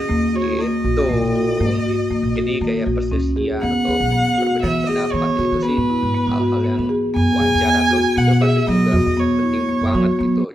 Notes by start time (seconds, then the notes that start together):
Already playing: D#5
0.09 D#2 A#3
0.34 F#4 C#5
0.59 A#3 D#5
0.84 A#1 F#4
1.09 A#1 A#3
1.22 A#1
1.36 F#4
1.60 G#2 A#3
1.86 F#4
2.10 D#3 A#3
2.23 A#1
2.36 F#4
2.61 D#3 A#3
2.86 A#1 F#4
3.11 C#2 C#4
3.36 D#2 G#4
3.62 E2 B3 F#5
3.87 D#2 G#4
4.00 B1
4.12 B3
4.38 F#4
4.62 E3 B3 E5
4.87 G#4 D#5
5.12 E3 B3 C#5
5.38 C#3 F#4
5.52 E3
5.63 B3 B4
5.77 G#2
5.90 E4
6.03 G#2
6.14 B3
6.27 G#2
6.39 F#4
6.64 B3
6.78 E3
6.89 G#4
7.14 F#2 B3 G#5
7.40 F#2 G#4
7.54 E2
7.65 B3
7.91 F#4
8.16 B2 B3 F#5
8.41 G#4 E5
8.67 F#3 B3 D#5
8.92 F#2 F#4
9.06 E2
9.17 B3 C#5
9.43 E4
9.69 B3
9.81 F#2
9.93 F#3 F#4
10.19 F#3 B3